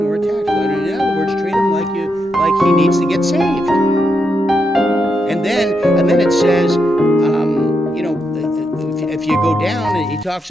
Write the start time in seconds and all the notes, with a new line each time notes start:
Already playing: G#3 D#4
0.22 G#4
0.47 G3 D#4 G5
0.74 G4
0.99 G3 G5
1.27 G4
1.53 G3 A#5
1.80 G4
2.07 G3
2.34 G4 C6
2.60 F3 C#4 F4 C#6
2.88 F4
3.14 F3
3.40 F4 G#5
3.68 G3 C#4 D#4 A#5
3.97 G4
4.24 G3
4.49 G4 G5
4.75 G#3 C4 D#4 F5
5.04 G#4
5.30 G#3
5.56 G#4 D#5
5.83 F3 C#4 C#5
6.11 F4 C5
6.26 A#4
6.40 F3 G#4
6.48 G4
6.55 G#4
6.70 F4
6.98 D#3 A#3 D#4 G#4
7.29 D#4
7.57 D#3 G4
7.86 D#4
8.15 D#3
8.43 D#4
8.73 D#3
9.03 D#4
9.30 G#2 C6
9.85 A#5